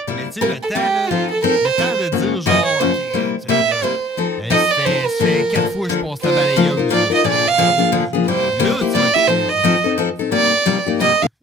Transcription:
X:1
M:3/4
L:1/16
Q:"Swing" 1/4=176
K:Fmix
V:1 name="Violin"
z4 B2 A2 G4 | F2 A2 B2 c4 z2 | z4 e2 _d2 c4 | z4 =e2 d2 c4 |
z4 e2 d2 c2 B2- | B8 z4 | c6 z2 d2 e2 | d2 f4 z6 |
c6 z2 d2 =e2 | c2 e4 z6 | d6 z2 e2 f2 |]
V:2 name="Steel-string acoustic guitar"
[C,G,B,=EG]2 z2 [C,G,B,EG] z3 [C,G,B,EG] z3 | [F,CEA]2 z2 [F,CEA] z3 [F,CEA] z3 | [_G,,_D,F,B,_D_G]2 z2 [G,,D,F,B,DG] z3 [G,,D,F,B,DG] z3 | [C,G,B,=EG]2 z2 [C,G,B,EG] z3 [C,G,B,EG] z3 |
[F,CEA]2 z2 [F,CEA] z3 [F,CEA] z3 | [B,,D,F,B,DA]2 z2 [B,,D,F,B,DA] z3 [B,,D,F,B,DA] z3 | [F,B,EFB]2 z2 [F,B,EFB] z [EFB]2 [F,B,EFB] z [EFB]2 | [B,,D,F,B,D_A]2 z2 [B,,D,F,B,DA] z [F,B,DA]2 [B,,D,F,B,DA] z [F,B,DA]2 |
[C,G,B,=EG]2 z2 [C,G,B,EG] z [B,EG]2 [C,G,B,EG] z [B,EG]2 | [F,CEA]2 z2 [F,CEA] z [CEA]2 [F,CEA] z [CEA]2 | [C,G,B,EG]2 z2 [C,G,B,EG] z [B,EG]2 [C,G,B,EG] z [EG]2 |]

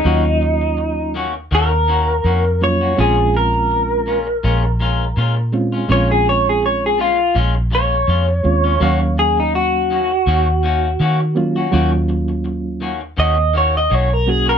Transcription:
X:1
M:4/4
L:1/16
Q:"Swing 16ths" 1/4=82
K:Ebdor
V:1 name="Clean electric guitar"
E6 z2 B6 d2 | A2 B12 z2 | d A d A d A F2 z2 d6- | d2 A E G12 |
z8 e2 d e d B A B |]
V:2 name="Clean electric guitar"
[E,B,DG] z4 z [E,B,DG] z [E,B,DG] z [E,B,DG] z [E,B,DG] z2 [B,DG] | [B,,A,DF] z4 z [B,,A,DF] z [B,,A,DF] z [B,,A,DF] z [B,,A,DF] z2 [A,DF] | [B,,A,DF] z4 z [B,,A,DF] z [B,,A,DF] z [B,,A,DF] z [B,,A,DF] z2 [A,DF] | [E,B,DG] z4 z [E,B,DG] z [E,B,DG] z [E,B,DG] z [E,B,DG] z2 [B,DG] |
[E,B,DG] z4 z [E,B,DG] z [E,B,DG] z [E,B,DG] z [E,B,DG] z2 [B,DG] |]
V:3 name="Reed electric piano"
[G,B,DF]6 z8 [G,B,DF]2 | [A,CDF]6 z8 [A,CDF]2 | [A,CDF]6 z8 [A,CDF]2 | [G,B,Df]6 z8 [G,B,DF]2 |
[G,B,DF]6 z8 [G,B,DG]2 |]
V:4 name="Fingered electric bass" clef=bass
E,,8 E,,4 F,,4 | B,,,8 B,,,4 B,,4 | B,,,8 B,,,4 F,,2 E,,2 | E,,8 E,,4 E,4 |
E,,8 E,,4 _C,,4 |]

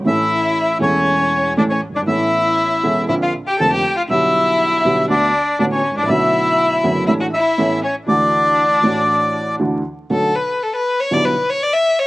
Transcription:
X:1
M:4/4
L:1/16
Q:1/4=120
K:D
V:1 name="Bandoneon"
e6 c6 d c2 d | e8 e =f2 g a g2 f | e8 d4 d c2 d | e8 e f e4 c2 |
d12 z4 | [K:Bm] z16 |]
V:2 name="Violin"
E6 C6 D C2 D | E8 E =F2 G A G2 F | E8 D4 D C2 D | E8 E F E4 C2 |
D12 z4 | [K:Bm] A2 B2 A B2 c d B2 c d e2 c |]
V:3 name="Upright piano" clef=bass
[A,,,A,,E,A,CA]6 [E,,,E,,E,A,CA]6 [A,,,A,,E,A,CA]2 z/2 F,,,/2 G,,,/2 ^G,,,/2 | [A,,,A,,E,B,CA]6 [E,,,E,,E,B,CA]2 [_B,,,_B,,D,_B,=C=F]2 z2 [=F,,,=F,,D,B,CF]2 z2 | [B,,,B,,D,G,B,G]6 [B,,,B,,D,G,B,G]2 [D,,D,A,B,F]2 z2 [A,,,A,,D,A,B,F]2 z/2 ^G,,,/2 A,,,/2 _B,,,/2 | [B,,,B,,D,A,B,F]6 [F,,,F,,D,A,B,F]2 [A,,,A,,E,A,DA]2 z2 [A,,,A,,E,B,CA]2 z2 |
[D,,D,E,A,DF]6 [A,,,A,,E,A,DF]6 [D,,D,E,A,DF]2 z2 | [K:Bm] [B,,,B,,D,A,B,F]2 z6 [B,,,B,,D,G,B,E]2 z6 |]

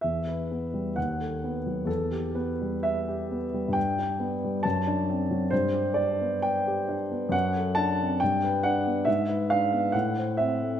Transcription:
X:1
M:2/4
L:1/16
Q:1/4=67
K:Em
V:1 name="Grand piano"
e4 f4 | A2 B2 e4 | g4 a4 | c2 d2 g4 |
f2 a2 g2 f2 | e2 =f2 ^f2 e2 |]
V:2 name="Grand piano"
E,, B B, G, ^D,, A B, F, | E,, G B, G,2 G B, G, | G,, D B, G, F,, D C F, | G,, G D B,2 G D B, |
F,, A D C G,, B D B, | ^G,, B D B, A,, c C A, |]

